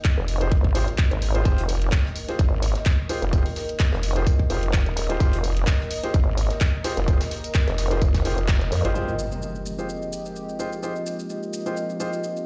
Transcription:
Already playing: A#4 D#5
0.05 kick, clap, closed hi-hat
0.18 F1
0.28 open hi-hat
0.41 F4 G4 G#4 C5, closed hi-hat
0.52 G#1, kick, closed hi-hat
0.64 kick
0.75 F4 G4 G#4 C5, open hi-hat
0.88 closed hi-hat
0.98 kick, clap, closed hi-hat
1.11 G#1, closed hi-hat
1.22 open hi-hat
1.35 F4 G4 G#4 C5, closed hi-hat
1.45 F1 F4 G4 G#4 C5, kick, closed hi-hat, tambourine
1.58 closed hi-hat
1.69 open hi-hat, tambourine
1.82 closed hi-hat
1.92 kick, snare, clap, closed hi-hat, tambourine
2.05 snare
2.16 open hi-hat, tambourine
2.28 F4 G4 G#4 C5, snare, closed hi-hat
2.39 G#1, kick, closed hi-hat, tambourine
2.62 open hi-hat, tambourine
2.75 snare, closed hi-hat
2.86 kick, snare, clap, closed hi-hat, tambourine
3.09 F4 G4 G#4 C5, open hi-hat, tambourine
3.22 F1, closed hi-hat
3.33 F4 G4 G#4 C5, kick, closed hi-hat, tambourine
3.46 open hi-hat
3.56 snare, open hi-hat, tambourine
3.69 closed hi-hat
3.80 kick, snare, clap, closed hi-hat, tambourine
3.93 F1, snare
4.03 open hi-hat, tambourine
4.16 F4 G4 G#4 C5, snare, closed hi-hat
4.27 kick, closed hi-hat, tambourine
4.39 kick
4.50 F1 F4 G4 G#4 C5, open hi-hat, tambourine
4.63 closed hi-hat
4.73 kick, snare, clap, closed hi-hat, tambourine
4.86 D#1, closed hi-hat
4.97 open hi-hat, tambourine
5.10 F4 G4 G#4 C5, closed hi-hat
5.20 F1 F4 G4 G#4 C5, kick, closed hi-hat, tambourine
5.33 closed hi-hat
5.44 open hi-hat, tambourine
5.57 closed hi-hat
5.67 kick, snare, clap, closed hi-hat, tambourine
5.80 snare
5.91 open hi-hat, tambourine
6.03 F4 G4 G#4 C5, snare, closed hi-hat
6.14 G#1, kick, closed hi-hat, tambourine
6.38 open hi-hat, tambourine
6.50 snare, closed hi-hat
6.61 kick, snare, clap, closed hi-hat, tambourine
6.84 F4 G4 G#4 C5, snare, open hi-hat, tambourine
6.97 F1, snare, closed hi-hat
7.08 F4 G4 G#4 C5, kick, closed hi-hat, tambourine
7.21 snare, open hi-hat, tambourine
7.31 snare, open hi-hat
7.44 closed hi-hat, tambourine
7.55 kick, snare, clap, closed hi-hat, tambourine
7.68 F1, snare, closed hi-hat
7.78 snare, open hi-hat, tambourine
7.91 F4 G4 G#4 C5, snare, closed hi-hat
8.02 F1, kick, closed hi-hat, tambourine
8.14 kick, snare, closed hi-hat, tambourine
8.25 F1 F4 G4 G#4 C5, open hi-hat
8.38 closed hi-hat
8.48 kick, snare, clap, closed hi-hat, tambourine
8.61 closed hi-hat
8.72 F2, open hi-hat, tambourine
8.85 G#1 F4 G4 G#4 C5, closed hi-hat
8.95 F3 G#3 C4 F4 G4 G#4 C5, impact, shaker
9.08 shaker
9.19 shaker
9.32 shaker
9.42 shaker
9.55 shaker
9.66 shaker
9.78 F4 G4 G#4 C5, shaker
9.89 shaker
10.02 shaker
10.13 shaker
10.25 shaker
10.36 shaker
10.49 shaker
10.59 F4 G4 G#4 C5, shaker
10.72 shaker
10.83 F4 G4 G#4 C5, shaker
10.96 shaker
11.06 shaker
11.19 shaker
11.30 shaker
11.43 shaker
11.53 shaker
11.66 F4 G4 G#4 C5, shaker
11.77 shaker
11.90 shaker
12.00 F4 G4 G#4 C5, shaker
12.13 shaker
12.23 shaker
12.36 shaker

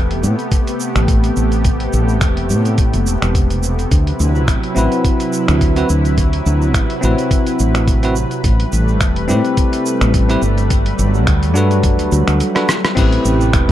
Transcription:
Already playing: E1 C3 A3 B3 G4
0.11 closed hi-hat
0.23 A2, shaker
0.39 closed hi-hat, shaker
0.52 kick, closed hi-hat, shaker
0.67 closed hi-hat, shaker
0.80 shaker
0.96 A1, finger snap, closed hi-hat, shaker
1.08 kick, closed hi-hat, shaker
1.24 closed hi-hat, shaker
1.36 A1, shaker
1.52 closed hi-hat, shaker
1.64 kick, closed hi-hat, shaker
1.80 closed hi-hat
1.93 A1, shaker
2.08 shaker
2.21 E1, finger snap, kick, closed hi-hat, shaker
2.37 closed hi-hat
2.50 A2, shaker
2.65 closed hi-hat, shaker
2.78 kick, closed hi-hat, shaker
2.94 G1, closed hi-hat, shaker
3.07 E1, shaker
3.22 E1, finger snap, closed hi-hat, shaker
3.35 kick, closed hi-hat, shaker
3.50 closed hi-hat, shaker
3.63 shaker
3.79 closed hi-hat, shaker
3.91 D2 F#3 E4 B4, kick, closed hi-hat, shaker
4.07 closed hi-hat
4.20 D2, shaker
4.35 shaker
4.48 A1, finger snap, kick, closed hi-hat, shaker
4.64 closed hi-hat
4.75 A1 C4 E4 F#4 B4, shaker
4.92 closed hi-hat, shaker
5.05 kick, closed hi-hat, shaker
5.20 closed hi-hat, shaker
5.33 shaker
5.48 D2, finger snap, closed hi-hat, shaker
5.61 kick, closed hi-hat, shaker
5.76 C4 E4 F#4 B4, closed hi-hat, shaker
5.89 D2, shaker
6.05 closed hi-hat, shaker
6.18 kick, closed hi-hat, shaker
6.33 closed hi-hat
6.46 D2, shaker
6.62 shaker
6.74 A1, finger snap, kick, closed hi-hat, shaker
6.90 closed hi-hat
7.01 A1 C4 E4 F#4 B4, shaker
7.18 closed hi-hat, shaker
7.31 kick, closed hi-hat, shaker
7.47 closed hi-hat, shaker
7.59 A1, shaker
7.75 finger snap, closed hi-hat, shaker
7.88 kick, closed hi-hat, shaker
8.03 C4 E4 F#4 B4, closed hi-hat, shaker
8.16 shaker
8.31 closed hi-hat, shaker
8.44 A1 G3 A3, kick, closed hi-hat, shaker
8.60 closed hi-hat
8.72 A1, shaker
8.88 shaker
9.01 E1, finger snap, kick, closed hi-hat, shaker
9.16 closed hi-hat
9.28 A2 C4 E4 G4 B4, shaker
9.45 closed hi-hat, shaker
9.57 kick, closed hi-hat, shaker
9.73 closed hi-hat, shaker
9.86 shaker
10.01 A1, finger snap, closed hi-hat, shaker
10.14 kick, closed hi-hat, shaker
10.29 C4 E4 G4 B4, closed hi-hat, shaker
10.42 G1, shaker
10.58 closed hi-hat, shaker
10.70 F#3, kick, closed hi-hat, shaker
10.86 closed hi-hat
10.99 G1, shaker
11.14 shaker
11.27 D2, finger snap, kick, closed hi-hat, shaker
11.43 closed hi-hat, shaker
11.54 G2 D4 F#4 A4 B4, shaker
11.71 closed hi-hat, shaker
11.83 kick, closed hi-hat, shaker
11.99 D2, closed hi-hat, shaker
12.12 D2, shaker
12.28 D2, finger snap, closed hi-hat, shaker
12.40 closed hi-hat, shaker
12.55 D4 F#4 A4 B4, cross-stick, closed hi-hat, shaker
12.69 cross-stick, shaker
12.85 cross-stick, closed hi-hat, shaker
12.95 A1 C3 A3 C4 E4 G4 B4, kick, closed hi-hat, crash, shaker
13.13 closed hi-hat
13.25 A1, shaker
13.41 shaker
13.53 E1, finger snap, kick, closed hi-hat, shaker

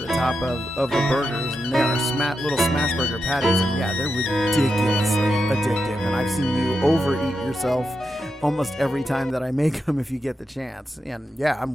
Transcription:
0.06 E2 E4 C#5 G#6
0.28 G#6
0.50 E6
0.91 C#3 E4 C#5 A#6
1.11 G#6
1.23 F#6
1.31 E6
1.53 G#6
1.64 F#6
1.73 B2 D#4 D#5 E6
1.95 F#6
2.17 F#6
2.38 G#6
2.48 A#6
2.57 E2 E4 C#5 B6
2.77 A#6
2.90 G#6
2.99 F#6
3.21 A#6
3.32 G#6
3.41 F#2 E4 A#4 F#6
3.63 G#6
3.84 A#6
4.05 B6
4.16 A#6
4.26 G#2 D#4 B4 G#6
4.47 F#6
4.59 E6
4.68 D#4 B4 D#6
4.89 F#6
4.99 E6
5.10 D#4 B4 D#6
5.31 C#6
5.53 D#4 B4 D#6
5.76 E6
5.98 F#2 D#4 B4 G#6
6.42 D#4 B4 F#6
6.87 C#4 A#4
7.33 A#4
7.56 F#4
7.67 G#4
7.78 B2 F#4
8.00 D#5
8.20 D#4 C#5
8.43 B4
8.63 F#2 C#5 F#5
8.86 A#4
9.05 E4 B4 E5

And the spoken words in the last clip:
the top of of the burgers and they are sma- little smash burger patties and yeah they're ridiculously addictive and i've seen you overeat yourself almost every time that i make them if you get the chance and yeah i'm